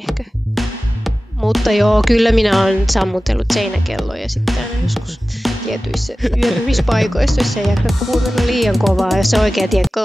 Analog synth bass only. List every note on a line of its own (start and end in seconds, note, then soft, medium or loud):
0.09 0.19 A1 loud
0.33 0.43 A1 medium
0.45 0.55 A2 medium
0.57 0.67 A1 loud
0.82 0.92 A1 medium
0.94 1.04 A2 medium
1.06 1.16 A1 medium
1.31 1.41 A1 medium
1.43 1.53 A2 medium
1.55 1.65 A1 loud
1.79 1.89 A2 medium
1.92 2.01 A1 medium
2.04 2.14 A1 medium
2.28 2.38 A1 loud
2.40 2.50 A1 medium
2.52 2.62 A2 loud
2.77 2.87 A1 medium
2.89 2.99 A1 medium
3.01 3.11 A2 medium
3.26 3.36 A1 medium
3.38 3.48 A1 medium
3.50 3.60 A2 loud
3.74 3.84 E2 medium
3.87 3.97 A1 medium
3.99 4.09 A1 medium
4.23 4.33 A1 medium
4.36 4.45 A2 medium
4.48 4.58 A1 loud
4.72 4.82 A1 medium
4.84 4.94 A2 medium
4.96 5.06 A1 loud
5.21 5.31 A1 medium
5.33 5.43 A2 medium
5.45 5.55 A1 medium
5.70 5.79 A2 medium
5.82 5.92 A1 medium
5.94 6.04 A1 medium
6.18 6.28 A1 loud
6.31 6.40 A1 medium
6.43 6.53 A2 loud
6.67 6.77 A1 medium
6.79 6.89 A1 medium
6.92 7.01 A2 loud
7.16 7.26 A1 medium
7.28 7.38 A1 medium
7.40 7.50 A2 loud
7.65 7.75 E2 medium
7.77 7.87 A1 medium
7.89 7.99 A1 medium
8.13 8.23 A1 medium
8.26 8.36 A2 medium
8.38 8.48 A1 loud
8.62 8.72 A1 medium
8.74 8.84 A2 medium
8.87 8.97 A1 loud
9.11 9.21 A1 medium
9.23 9.33 A2 medium
9.35 9.45 A1 loud
9.60 9.70 A2 medium
9.72 9.82 A1 medium